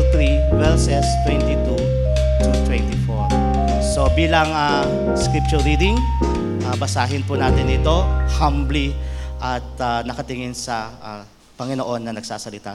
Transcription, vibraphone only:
Already playing: C5
0.16 D#5
0.92 F5
1.29 D#5
1.68 C5
2.05 D#5
3.18 G#5
3.33 G5
3.57 F5
3.71 D#5
4.72 D#5
5.23 G5
5.86 A#5

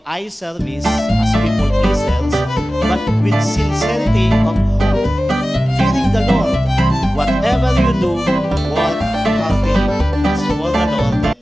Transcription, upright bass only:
0.59 D2
1.09 A1
1.58 G1
2.08 D2
2.57 D2
3.07 A1
3.56 D2
4.06 A1
4.56 G1
5.05 D2
5.54 C2
6.04 G1
6.53 C2
7.02 G1
7.52 C2
8.02 G1
8.51 D2
9.00 A1
9.50 G1
9.99 D2
10.49 D2
10.98 B1
11.23 A1

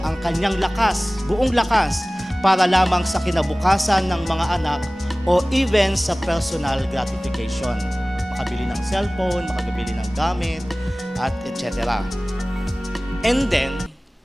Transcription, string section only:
Already playing: D#3 F#3 G#3 B3 F#4
2.31 C#3 D#3 E3
6.78 F#3
11.27 A#2 C#4 F#4

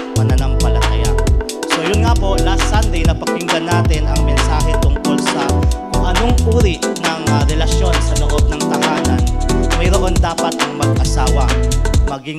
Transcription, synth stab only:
3.27 A3 C4 E4 G4 B4
3.72 A3 C4 E4 G4 C5
5.05 E3 G3 B3 D4 F#4
5.49 E3 G3 B3 D4 F#4
5.94 E3 G3 B3 D4 F#4
6.83 A3 C4 E4 G4 B4
7.27 A3 C4 E4 G4 C5
8.61 E3 G3 B3 D4 F#4
9.05 E3 G3 B3 D4 F#4
9.49 E3 G3 B3 D4 F#4
9.94 E3 G3 B3 D4 F#4
10.38 A3 C4 E4 G4 B4
10.83 A3 C4 E4 G4 C5

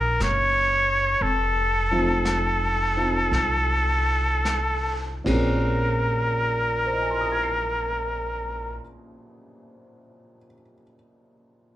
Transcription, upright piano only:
Already playing: F#3 A#3 C#4 D#4 F4 F#4
1.91 F3 A3 C4 D#4 F4
2.96 C4 D#4 F4
5.24 A#2 A#3 C4 C#4 G#4
6.86 C5
6.93 D#5
7.02 G#5
7.11 C6
7.21 D#6
7.32 G#6
7.43 C7

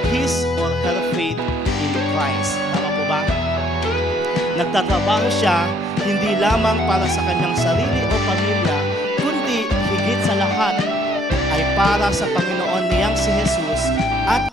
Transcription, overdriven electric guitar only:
0.04 E2 B2 E3
0.31 E2 B2
0.58 E2 B2
0.84 E2 B2 E3
1.11 E2 B2
1.38 E2 B2 E3
1.66 G2 D3 G3 B3 D4 G4
3.27 E2 B2 E3 B3 E4 G#4
4.88 G2 D3 G3 B3 D4 G4
6.49 E2 B2 E3 B3 E4 G#4
8.10 G3 A3 D4 G4
8.37 G3 A3 D4 G4
8.50 A3 D4 G4
8.64 G3 A3 D4 G4
8.90 G3 A3 D4 G4
9.04 muted overdriven electric guitar stroke
9.31 A3 D4 G4
9.57 muted overdriven electric guitar stroke
9.71 G3 A3 D4 G4
9.98 G3 A3 D4 G4
10.11 A3 D4 G4
10.24 G3 A3 D4 G4
10.52 G3 A3 D4 G4
10.65 muted overdriven electric guitar stroke
10.91 A3 D4 G4
11.18 muted overdriven electric guitar stroke
11.30 C3 E3 G3 E4 G4
11.57 E3 G3 E4 G4
11.70 G3 E4 G4
11.84 C3 E3 G3 E4 G4
12.10 E3 G3 E4 G4
12.25 muted overdriven electric guitar stroke
12.51 G3 E4 G4
12.79 muted overdriven electric guitar stroke
12.91 C3 E3 G3 E4 G4
13.18 E3 G3 E4 G4
13.32 G3 E4 G4
13.45 C3 E3 G3 E4 G4
13.72 E3 G3 E4 G4
13.85 muted overdriven electric guitar stroke
14.12 G3 E4 G4
14.39 muted overdriven electric guitar stroke

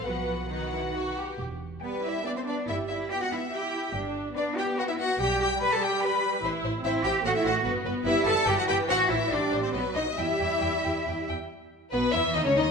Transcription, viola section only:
0.04 F#4 B4
0.51 F#4 B4
1.83 G3
2.25 B3
2.69 G3
3.12 B3
3.54 E4
3.96 D4
4.37 B3
5.20 G3
6.44 E4
6.85 C4
7.25 A3
7.66 B3
8.06 G3
8.48 E3
9.31 G3
9.74 F#3
10.18 G3
11.93 B3
12.13 E4
12.35 D#4
12.45 C#4
12.56 D#4

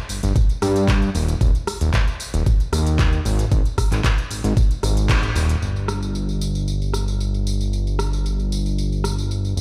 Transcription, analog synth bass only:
0.10 G1
0.23 G1
0.62 G2
1.15 D#1
1.41 D#1
1.81 D#1
2.34 D#1
2.72 D#2
3.25 G#1
3.52 G#1
3.92 G#1
4.31 G#1
4.44 G#1
4.83 G#1
5.36 D#1
5.62 G1
9.57 D#1

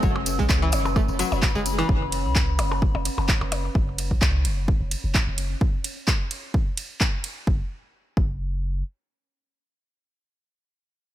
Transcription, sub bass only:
0.03 F#1
0.39 C#2
0.73 F#1
1.09 F#1
1.32 F#1
1.55 F#1
1.89 F#1
2.25 C#2
2.59 F#1
2.95 F#1
3.18 F#1
3.41 F#1
3.75 F#1
4.11 C#2
4.45 F#1
4.81 F#1
5.04 F#1
5.27 F#1
7.47 F#1
8.17 F#1

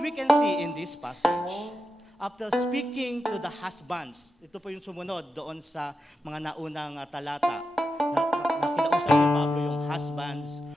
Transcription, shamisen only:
Already playing: E4
0.30 D4
1.25 F3
1.66 A3
2.53 B3
3.25 A3
7.43 F4
7.78 E4
8.00 D4
8.17 E4
8.33 F4
8.45 F4
8.50 E4
8.63 D4
8.79 E4
8.92 F4
9.11 D4

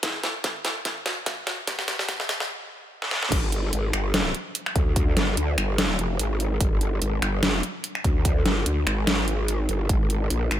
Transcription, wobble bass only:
3.32 G1
3.73 G#1
3.94 G1
4.76 D2
5.17 G1
5.37 D2
5.58 G1
5.99 F1
6.19 G#1
6.61 G1
7.02 G#1
7.22 G1
8.05 D2
8.46 G1
8.66 D2
8.87 G#1
9.69 G1
9.89 G#1
10.31 A#1
10.51 G#1

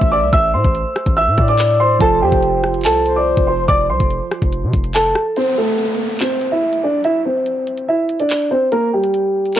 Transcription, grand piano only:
Already playing: E5
0.12 D5 D6
0.33 E5 E6
0.54 C5 C6
1.17 E5 E6
1.49 D5 D6
1.80 C5 C6
2.01 A4 A5
2.22 G4 G5
2.85 A4 A5
3.16 D5 D6
3.47 C5 C6
3.68 D5 D6
3.90 C5 C6
4.94 A4 A5
5.36 C4 C5
5.58 A3 A4
6.21 C4 C5
6.52 E4 E5
6.84 D4 D5
7.04 E4 E5
7.25 C4 C5
7.88 E4 E5
8.20 D4 D5
8.51 C4 C5
8.72 A#3 A#4
8.93 G3 G4
9.56 A#4

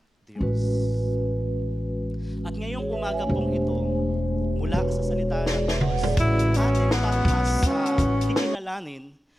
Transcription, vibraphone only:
0.35 G#3 C#4
0.41 F#4 B4
2.79 G#4 C#5
2.93 B4 E5
3.14 C#5 G#5
3.24 A3 D4
3.29 G4 C5
4.69 G#3 C#5
4.74 F#4 B4
5.31 G#4 D5
5.68 B4 E5
5.81 B4 F#5
6.03 G#4 D5
6.14 G#3 C#4
6.19 F#4 B4
8.32 G#3 C#4 F#4 C#5

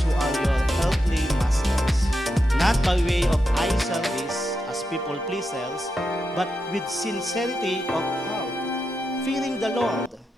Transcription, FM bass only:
0.45 C2
0.69 E2
0.82 G1
1.06 C2
1.30 G1
1.65 C2
2.02 C2
2.61 A#1
2.74 F1
2.98 A#1
3.22 F1
3.70 A#1

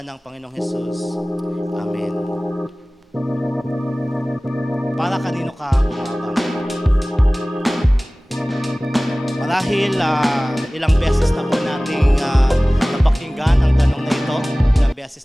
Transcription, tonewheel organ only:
0.57 F3 D#4 G4 G#4
3.14 C3 A#3 D#4 D5
3.64 C3 A#3 D#4 D5
4.44 C3 A#3 D#4 D5
5.73 F3 D#4 G4 G#4
8.30 C3 A#3 D#4 D5
8.80 C3 A#3 D#4 D5
9.60 C3 A#3 D#4 D5
10.89 F3 D#4 G4 G#4
13.46 C3 A#3 D#4 D5
13.96 C3 A#3 D#4 D5
14.76 C3 A#3 D#4 D5

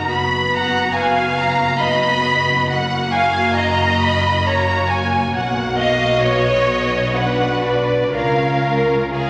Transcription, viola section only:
Already playing: D#4
0.09 B3 F#4
1.82 B3 F#4
2.70 A#3 F#4
4.45 A#3 F#4
5.33 A#3 F#4
6.23 B3
7.14 D4 F#4
8.13 C#4 F4
9.13 C#4 F4

